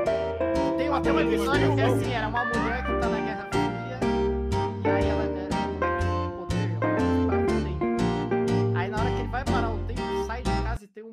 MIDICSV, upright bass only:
0, 0, Header, 1, 3, 480
1, 0, Start_track
1, 0, Key_signature, -2, "major"
1, 0, Tempo, 495295
1, 55, Time_signature, 4, 2, 24, 8
1, 10435, End_track
2, 0, Start_track
2, 0, Title_t, "Upright bass"
2, 0, Program_c, 0, 32
2, 50, Note_on_c, 0, 40, 84
2, 516, Note_off_c, 0, 40, 0
2, 522, Note_on_c, 0, 39, 94
2, 994, Note_off_c, 0, 39, 0
2, 1000, Note_on_c, 0, 37, 92
2, 1471, Note_off_c, 0, 37, 0
2, 1477, Note_on_c, 0, 33, 92
2, 1951, Note_off_c, 0, 33, 0
2, 1961, Note_on_c, 0, 34, 88
2, 2275, Note_off_c, 0, 34, 0
2, 2447, Note_on_c, 0, 36, 92
2, 2916, Note_off_c, 0, 36, 0
2, 2928, Note_on_c, 0, 38, 82
2, 3239, Note_off_c, 0, 38, 0
2, 3410, Note_on_c, 0, 34, 87
2, 3878, Note_off_c, 0, 34, 0
2, 3889, Note_on_c, 0, 36, 90
2, 4357, Note_off_c, 0, 36, 0
2, 4369, Note_on_c, 0, 43, 91
2, 4837, Note_off_c, 0, 43, 0
2, 4852, Note_on_c, 0, 39, 80
2, 5319, Note_off_c, 0, 39, 0
2, 5330, Note_on_c, 0, 40, 94
2, 5798, Note_off_c, 0, 40, 0
2, 5804, Note_on_c, 0, 41, 84
2, 6116, Note_off_c, 0, 41, 0
2, 6287, Note_on_c, 0, 45, 89
2, 6756, Note_off_c, 0, 45, 0
2, 6765, Note_on_c, 0, 41, 85
2, 7235, Note_off_c, 0, 41, 0
2, 7243, Note_on_c, 0, 38, 94
2, 7556, Note_off_c, 0, 38, 0
2, 7726, Note_on_c, 0, 34, 86
2, 8195, Note_off_c, 0, 34, 0
2, 8209, Note_on_c, 0, 33, 94
2, 8519, Note_off_c, 0, 33, 0
2, 8683, Note_on_c, 0, 31, 88
2, 9154, Note_off_c, 0, 31, 0
2, 9165, Note_on_c, 0, 29, 88
2, 9635, Note_off_c, 0, 29, 0
2, 9645, Note_on_c, 0, 36, 85
2, 10115, Note_off_c, 0, 36, 0
2, 10128, Note_on_c, 0, 34, 89
2, 10435, Note_off_c, 0, 34, 0
2, 10435, End_track
3, 0, Start_track
3, 0, Title_t, "Muted upright bass strokes"
3, 2295, Note_on_c, 9, 29, 39
3, 2392, Note_off_c, 9, 29, 0
3, 3266, Note_on_c, 9, 29, 36
3, 3363, Note_off_c, 9, 29, 0
3, 6138, Note_on_c, 9, 29, 40
3, 6234, Note_off_c, 9, 29, 0
3, 7577, Note_on_c, 9, 29, 40
3, 7674, Note_off_c, 9, 29, 0
3, 8544, Note_on_c, 9, 29, 42
3, 8641, Note_off_c, 9, 29, 0
3, 10435, End_track
0, 0, End_of_file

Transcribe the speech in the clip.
é, Que tem até um episódio que é assim, era uma mulher que tá na Guerra Fria e aí ela, era- o moleque tinha um poder, alguma coisa que parava o tempo. Aí na hora que ele vai parar o tempo, sai de casa e tem um